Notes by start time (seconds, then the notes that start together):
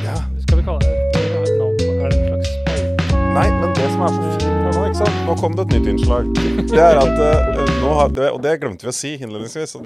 Already playing: G#2
0.15 C2, shaker
0.48 C#2, kick, closed hi-hat
0.81 C#5, kick, closed hi-hat, shaker
1.13 G#2 B4, snare, closed hi-hat
1.34 B4
1.46 A4, shaker
1.79 F2 B4, closed hi-hat
2.00 C#5
2.11 F2, kick, closed hi-hat, shaker
2.44 C#2, closed hi-hat
2.67 snare
2.76 F2, shaker
2.99 snare
3.08 F#2 F#3 C#4 E4, kick, closed hi-hat
3.12 C#5 G#5
3.42 kick, closed hi-hat, shaker
3.74 G#2 G#4, snare, closed hi-hat
4.07 shaker
4.40 E2 A4, closed hi-hat
4.72 shaker
4.94 F#4
5.05 F#2, snare, closed hi-hat
5.37 G#2, shaker
5.69 A1 A#3 C#4 E4, kick, closed hi-hat
5.73 G4
6.03 kick, closed hi-hat, shaker
6.35 A#1, snare, closed hi-hat
6.68 A#4, shaker
6.91 C#5
7.01 A1 E5, closed hi-hat
7.33 kick, shaker
7.57 C#5
7.66 C#2, snare, closed hi-hat
7.99 C#2, shaker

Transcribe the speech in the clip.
Ja. Skal vi kalle, eh, Bør vi ha et navn på Er det en slags spalte? Nei, men det som er så fint her nå, Eh. ikke sant? Nå kom det et nytt innslag. Det er at uh, nå har, det, Og det glemte vi å si innledningsvis, at